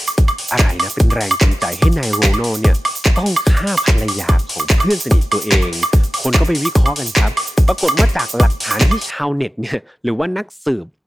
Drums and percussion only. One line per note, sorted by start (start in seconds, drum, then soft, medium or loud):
0.07 closed hi-hat soft
0.07 high woodblock soft
0.07 shaker medium
0.18 kick loud
0.18 closed hi-hat medium
0.18 shaker medium
0.28 closed hi-hat soft
0.28 high woodblock medium
0.28 shaker soft
0.38 open hi-hat loud
0.48 closed hi-hat soft
0.48 shaker medium
0.59 kick loud
0.59 clap loud
0.59 closed hi-hat loud
0.59 high woodblock soft
0.59 shaker medium
0.69 closed hi-hat soft
0.69 shaker soft
0.80 open hi-hat loud
0.80 high woodblock medium
0.90 closed hi-hat soft
0.90 shaker medium
0.99 kick loud
0.99 closed hi-hat loud
0.99 shaker medium
1.10 closed hi-hat soft
1.10 high woodblock soft
1.10 shaker soft
1.21 open hi-hat loud
1.31 closed hi-hat soft
1.31 high woodblock medium
1.31 shaker medium
1.41 kick loud
1.41 clap loud
1.41 closed hi-hat loud
1.41 shaker medium
1.51 closed hi-hat soft
1.51 shaker soft
1.62 open hi-hat loud
1.62 high woodblock soft
1.72 closed hi-hat soft
1.72 shaker medium
1.82 kick loud
1.82 closed hi-hat loud
1.82 high woodblock medium
1.82 shaker medium
1.92 closed hi-hat soft
1.92 shaker soft
2.03 open hi-hat loud
2.13 closed hi-hat soft
2.13 high woodblock soft
2.13 shaker medium
2.23 kick loud
2.23 clap loud
2.23 closed hi-hat medium
2.23 shaker medium
2.33 closed hi-hat soft
2.33 high woodblock medium
2.33 shaker soft
2.44 open hi-hat loud
2.54 closed hi-hat soft
2.54 shaker medium
2.64 kick loud
2.64 closed hi-hat loud
2.64 high woodblock soft
2.64 shaker medium
2.74 closed hi-hat soft
2.74 shaker soft
2.85 open hi-hat loud
2.85 high woodblock medium
2.95 closed hi-hat soft
2.95 shaker medium
3.05 kick loud
3.05 clap loud
3.05 closed hi-hat loud
3.05 shaker medium
3.16 closed hi-hat soft
3.16 high woodblock soft
3.16 shaker soft
3.26 open hi-hat loud
3.36 closed hi-hat soft
3.36 high woodblock medium
3.36 shaker medium
3.47 kick loud
3.47 closed hi-hat medium
3.47 shaker medium
3.57 closed hi-hat soft
3.57 high woodblock soft
3.57 shaker soft
3.67 open hi-hat loud
3.77 closed hi-hat soft
3.77 high woodblock medium
3.77 shaker medium
3.87 kick loud
3.87 clap loud
3.87 closed hi-hat loud
3.87 shaker medium
3.98 closed hi-hat soft
3.98 shaker soft
4.08 open hi-hat loud
4.08 high woodblock soft
4.19 closed hi-hat soft
4.19 shaker medium
4.29 kick loud
4.29 closed hi-hat loud
4.29 high woodblock medium
4.29 shaker medium
4.39 closed hi-hat soft
4.39 shaker soft
4.49 open hi-hat loud
4.59 closed hi-hat soft
4.59 high woodblock soft
4.59 shaker medium
4.70 kick loud
4.70 clap loud
4.70 closed hi-hat medium
4.70 shaker medium
4.80 closed hi-hat soft
4.80 high woodblock medium
4.80 shaker soft
4.90 open hi-hat loud
5.00 closed hi-hat soft
5.00 shaker medium
5.10 kick loud
5.10 closed hi-hat medium
5.10 high woodblock soft
5.10 shaker medium
5.21 closed hi-hat soft
5.21 shaker soft
5.32 open hi-hat loud
5.32 high woodblock medium
5.42 closed hi-hat soft
5.42 shaker medium
5.52 kick loud
5.52 clap loud
5.52 closed hi-hat medium
5.52 shaker medium
5.62 closed hi-hat soft
5.62 high woodblock soft
5.62 shaker soft
5.73 open hi-hat loud
5.83 closed hi-hat soft
5.83 high woodblock medium
5.83 shaker medium
5.93 kick loud
5.93 closed hi-hat loud
5.93 shaker medium
6.03 closed hi-hat soft
6.03 shaker soft
6.14 open hi-hat loud
6.14 high woodblock soft
6.24 closed hi-hat soft
6.24 shaker medium
6.34 kick loud
6.34 clap loud
6.34 closed hi-hat medium
6.34 high woodblock medium
6.34 shaker medium
6.45 closed hi-hat soft
6.45 shaker soft
6.55 open hi-hat loud
6.65 closed hi-hat soft
6.65 high woodblock soft
6.65 shaker medium
6.75 kick loud
6.75 closed hi-hat medium
6.75 shaker medium
6.86 closed hi-hat soft
6.86 high woodblock medium
6.86 shaker soft
6.96 open hi-hat loud
7.06 closed hi-hat soft
7.06 shaker medium
7.16 kick loud
7.16 clap loud
7.16 closed hi-hat medium
7.16 high woodblock soft
7.16 shaker medium
7.27 closed hi-hat soft
7.27 shaker soft
7.37 open hi-hat loud
7.37 high woodblock medium
7.47 closed hi-hat soft
7.47 shaker medium
7.57 kick loud
7.57 closed hi-hat medium
7.57 shaker medium
7.68 closed hi-hat soft
7.68 high woodblock soft
7.68 shaker soft
7.78 open hi-hat loud
7.87 closed hi-hat soft
7.87 high woodblock medium
7.87 shaker medium
7.99 kick loud
7.99 clap loud
7.99 closed hi-hat medium
7.99 shaker medium
8.09 closed hi-hat soft
8.09 shaker soft
8.19 open hi-hat loud
8.19 high woodblock soft
8.29 closed hi-hat soft
8.29 shaker medium
8.40 kick loud
8.40 closed hi-hat medium
8.40 high woodblock medium
8.40 shaker medium
8.50 closed hi-hat soft
8.50 shaker soft
8.60 open hi-hat loud
8.71 closed hi-hat soft
8.71 high woodblock soft
8.71 shaker medium
8.81 kick loud
8.81 clap loud
8.81 closed hi-hat medium
8.81 shaker medium
8.91 closed hi-hat soft
8.91 high woodblock medium
8.91 shaker soft
9.01 open hi-hat loud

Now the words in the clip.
อะไรนะเป็นแรงจูงใจให้นายโรนัลเนี่ยต้องฆ่าภรรยาของเพื่อนสนิทตัวเองคนก็ไปวิเคราะห์กันครับปรากฏว่าจากหลักฐานที่ชาวเน็ตเนี่ยหรือว่านักสืบ